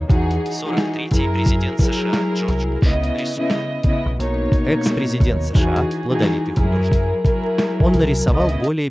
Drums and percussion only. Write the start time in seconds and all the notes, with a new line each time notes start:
0.10 kick, closed hi-hat
0.31 closed hi-hat
0.46 closed hi-hat
0.77 snare, closed hi-hat
1.11 kick, closed hi-hat
1.46 kick, closed hi-hat
1.79 kick, closed hi-hat
2.13 snare, closed hi-hat
2.48 closed hi-hat
2.82 kick, closed hi-hat
3.03 closed hi-hat
3.18 closed hi-hat
3.50 snare, closed hi-hat
3.83 kick, closed hi-hat
4.20 closed hi-hat
4.52 kick, closed hi-hat
4.86 snare, closed hi-hat
5.20 kick, closed hi-hat
5.55 kick, closed hi-hat
5.76 closed hi-hat
5.91 closed hi-hat
6.22 snare, closed hi-hat
6.56 kick, closed hi-hat
6.92 kick, closed hi-hat
7.25 kick, closed hi-hat
7.58 snare, closed hi-hat
7.80 kick
7.94 closed hi-hat
8.28 kick, closed hi-hat
8.49 closed hi-hat
8.64 closed hi-hat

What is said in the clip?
43-й президент США Джордж Буш рисует. Экс-президент США– плодовитый художник. Он нарисовал более